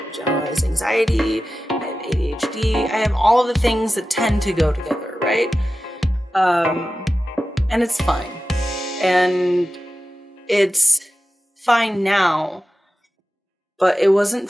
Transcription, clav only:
0.27 C#4 F4 G#4 C5
1.70 C#4 F4 F#4 A#4
2.74 C#4 F4 F#4 A#4
4.17 C#4 F4 G#4 C5
5.22 C#4 F4 G#4 C5
6.65 D#4 G4 A#4 C5
8.00 C#4 F4 G#4 C5
8.50 C#4 F4 G#4 C5

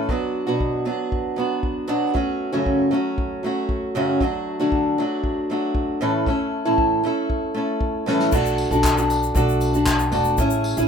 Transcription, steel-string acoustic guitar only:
0.09 F#3 B3 D4 F#4
0.47 B2 F#3 B3 D4 F#4
0.85 F#3 B3 D4 F#4
1.36 F#3 B3 D4 F#4
1.88 B2 F#3 B3 D4 F#4
2.14 F#3 A3 C#4 F#4
2.52 F#2 C#3 F#3 A3 C#4 F#4
2.91 F#3 A3 C#4 F#4
3.43 F#3 A3 C#4 F#4
3.95 F#2 C#3 F#3 A3 C#4 F#4
4.21 F#3 A3 D4 F#4
4.60 D3 F#3 A3 D4 F#4
4.98 F#3 A3 D4 F#4
5.50 F#3 A3 D4 F#4
6.01 A2 E3 A3 C#4 E4 A4
6.27 A3 C#4 E4 A4
6.65 A2 E3 A3 C#4 E4 A4
7.03 A3 C#4 E4 A4
7.54 A3 C#4 E4 A4
8.06 A2 E3 A3 C#4 E4 A4
8.32 A3 D4 F#4 A4
8.71 D4 F#4 A4
8.97 D4 F#4 A4
9.35 A3 D4 F#4 A4
9.73 D4 F#4 A4
10.12 A3 D4 F#4 A4
10.38 A3 C#4 E4 G#4
10.77 C#4 E4 G#4

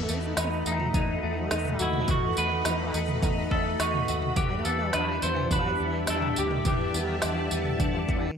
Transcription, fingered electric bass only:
0.09 E2
0.37 E2
0.66 E2
0.94 E2
1.23 E2
1.51 E2
1.80 D#2
2.08 E2
2.38 E2
2.66 E2
2.94 E2
3.23 E2
3.51 E2
3.80 E2
4.09 D#2
4.37 E2
4.65 E2
4.94 E2
5.23 E2
5.51 E2
5.80 E2
6.08 E2
6.38 D2
6.65 E2
6.94 E2
7.23 E2
7.52 E2
7.80 E2
8.09 E2

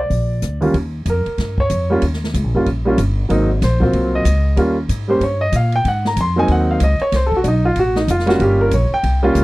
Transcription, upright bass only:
0.10 A#1
0.42 D2
0.74 D#2
1.06 F2
1.26 muted upright bass stroke
1.38 G2
1.70 F2
2.02 D#2
2.34 C#2
2.44 A#1
2.54 G1
2.66 A#1
2.98 G1
3.30 G#1
3.62 A#1
3.94 C2
4.25 C#2
4.57 D#2
4.89 G#2
5.20 G2
5.52 A#2
5.85 G#2
6.16 F2
6.48 D#2
6.80 C#2
7.00 muted upright bass stroke
7.12 C2
7.44 B1
7.76 A1
8.08 F1
8.39 G1
8.72 A#1
8.90 muted upright bass stroke
9.03 C2
9.35 C#2

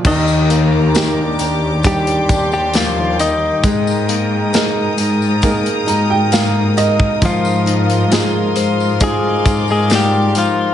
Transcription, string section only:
0.07 G4 G5 A#5 D6
1.86 C6
3.64 A#4 A#5 D#6
7.22 F5 C6
9.01 D6

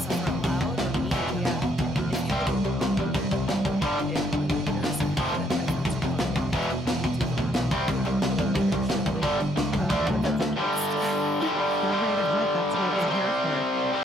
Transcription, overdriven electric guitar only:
0.10 F2 C3
0.27 F2 C3
0.44 F2 C3
0.61 F2 C3
0.79 F2 C3
0.95 F2 C3
1.12 E2 B2 E3
1.28 E2 B2
1.46 E2 B2
1.63 E2 B2
1.80 E2 B2
1.97 E2 B2
2.14 E2 B2
2.31 C3 G3 C4
2.46 C3 G3
2.65 C3 G3
2.82 C3 G3
2.99 C3 G3
3.15 C3 G3
3.32 C3 G3
3.48 C3 G3
3.65 C3 G3
3.81 G2 D3 G3
3.99 G2 D3
4.16 G2 D3
4.33 G2 D3
4.50 G2 D3
4.67 G2 D3
4.83 G2 D3
5.01 G2 D3
5.17 F2 C3 F3
5.34 F2 C3
5.51 F2 C3
5.68 F2 C3
5.86 F2 C3
6.03 F2 C3
6.20 F2 C3
6.36 F2 C3
6.53 E2 B2 E3
6.70 E2 B2
6.87 E2 B2
7.04 E2 B2
7.21 E2 B2
7.38 E2 B2
7.54 E2 B2
7.72 C3 G3 C4
7.89 C3 G3
8.06 C3 G3
8.22 C3 G3
8.39 C3 G3
8.55 C3 G3
8.72 C3 G3
8.89 C3 G3
9.06 C3 G3
9.22 G2 D3 G3
9.39 G2 D3
9.56 G2 D3
9.73 G2 D3
9.90 D3 A3 D4
10.07 D3 A3
10.24 D3 A3
10.40 D3 A3
10.57 G2 D3 G3
11.40 G2 D3 G3
11.56 G2 D3 G3
11.91 G2 D3 G3
12.74 G2 D3 G3
12.92 G2 D3 G3
13.09 C3 G3 C4
13.92 C3 G3 C4

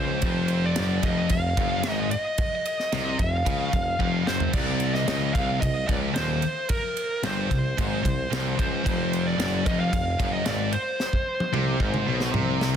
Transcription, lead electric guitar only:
Already playing: C5
0.66 D5
1.04 D#5
1.31 F5
1.92 D#5
2.11 D#5
3.19 F5
4.27 C5
4.54 D5
4.94 D#5
5.34 F5
5.61 D#5
5.88 D5
6.14 C5
6.70 A#4
7.25 C5
8.59 C5
9.27 D5
9.67 D#5
9.80 F5
9.93 F5
10.33 D#5
10.46 D5
10.73 C5

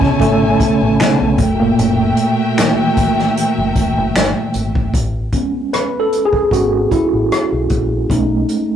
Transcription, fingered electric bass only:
0.20 G#1
0.81 A1
1.21 B1
1.39 F#1
1.79 F#1
3.58 F#1
3.76 E1
3.97 F#1
4.16 G1
4.55 G#1
4.94 A1
6.52 G#1
7.13 A1
7.52 B1
7.71 A#1
8.10 B1

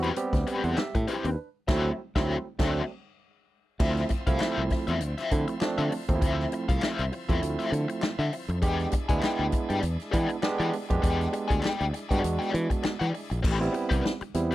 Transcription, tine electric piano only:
0.17 G3 B3 C4 G4
0.64 A4 F#5
0.77 G4 E5
1.08 E4 C5
1.26 D4 B4
1.68 F#3 A3 C4 E4
2.16 F#3 A3 C4 E4
2.59 F#3 A3 C4 D4
3.80 F3 A3 C4 E4
4.27 F3 A3 C4 E4
5.31 F3 A3 C4 E4
5.61 F3 A3 C4 D4
6.08 F3 A3 C4 D#4
6.15 E4
7.29 F3 A3 C4 E4
8.62 G#3 B3 D4 G4
9.09 G#3 B3 D4 E4
10.13 G#3 B3 D4 E4
10.43 G#3 B3 D4 G4
10.90 G#3 B3 D4 G4
12.11 G#3 B3 D4 F#4
13.61 G3 B3 C4 E4
14.35 G3 B3 C4 E4

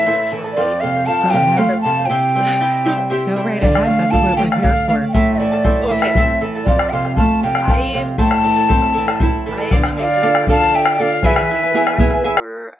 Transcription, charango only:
0.06 E4 A4 C5 E5 A5
0.31 E4 A4 E5 A5
0.44 E4 A4 A5
0.56 A4 C5 F5
0.82 A4 C5 F5
0.94 C5 F5
1.06 A4 C5 F5
1.32 A4 C5 F5
1.45 C5 F5
1.58 A4 C5 F5
1.85 A4 C5 F5
1.97 C5 F5
2.09 E4 G4 C5 E5 G5
2.34 E4 C5 E5 G5
2.48 E4 C5 G5
2.60 E4 G4 C5 E5 G5
2.85 E4 C5 E5 G5
2.97 E4 C5 G5
3.10 E4 G4 C5 E5 G5
3.36 E4 C5 E5 G5
3.49 E4 C5 G5
3.63 A4 D5 F5
3.89 A4 D5 F5
4.00 D5 F5
4.12 A4 D5 F5
4.38 A4 D5 F5
4.50 D5 F5
4.63 A4 D5 F5
4.88 A4 D5 F5
5.02 D5 F5
5.14 E4 A4 C5 E5 A5
5.40 E4 A4 E5 A5
5.52 E4 A4 A5
5.64 E4 A4 C5 E5 A5
5.89 E4 A4 E5 A5
6.04 E4 A4 A5
6.16 E4 A4 C5 E5 A5
6.41 E4 A4 E5 A5
6.55 E4 A4 A5
6.68 A4 C5 F5
6.92 A4 C5 F5
7.04 C5 F5
7.16 A4 C5 F5
7.43 A4 C5 F5
7.56 C5 F5
7.67 A4 C5 F5
7.93 A4 C5 F5
8.05 C5 F5
8.18 E4 A4 C5 E5 A5
8.44 E4 A4 E5 A5
8.56 E4 A4 A5
8.68 E4 A4 C5 E5 A5
8.93 E4 A4 E5 A5
9.06 E4 A4 A5
9.20 E4 A4 C5 E5 A5
9.46 E4 A4 E5 A5
9.59 E4 A4 A5
9.71 A4 D5 F5
9.97 A4 D5 F5
10.11 D5 F5
10.22 A4 D5 F5
10.48 A4 D5 F5
10.62 D5 F5
10.74 A4 D5 F5
10.98 A4 D5 F5
11.11 D5 F5
11.24 E4 G#4 B4 E5 G#5
11.50 E4 B4 E5 G#5
11.62 E4 B4 G#5
11.76 E4 G#4 B4 E5 G#5
11.99 E4 B4 E5 G#5
12.14 E4 B4 G#5
12.24 E4 G#4 B4 E5 G#5

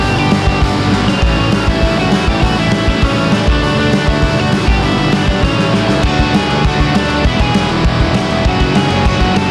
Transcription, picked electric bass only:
0.02 G1
0.17 G1
0.32 G1
0.47 G1
0.62 G1
0.78 G1
0.92 G1
1.07 B1
1.22 A1
1.39 A1
1.51 A1
1.68 A1
1.82 A1
1.96 A1
2.12 E2
2.27 A1
2.43 A1
2.58 A1
2.71 A1
2.87 A1
3.02 A1
3.16 A1
3.31 A1
3.47 D2
3.61 D2
3.76 D2
3.92 D2
4.08 D2
4.23 D2
4.36 D2
4.52 A1
4.68 G1
4.82 G1
4.99 G1
5.14 G1
5.28 B1
5.43 A1
5.57 A1
5.74 A1
5.89 C#2
6.03 D2
6.20 D2
6.35 D2
6.51 D2
6.64 D2
6.79 D2
6.94 D2
7.09 D2
7.25 E1
7.40 E1
7.54 E1
7.69 E1
7.85 E1
8.01 E1
8.14 B1
8.29 E1
8.45 F#1
8.61 F#1
8.74 F#1
8.90 F#1
9.06 F#1
9.21 F#1
9.35 F#1

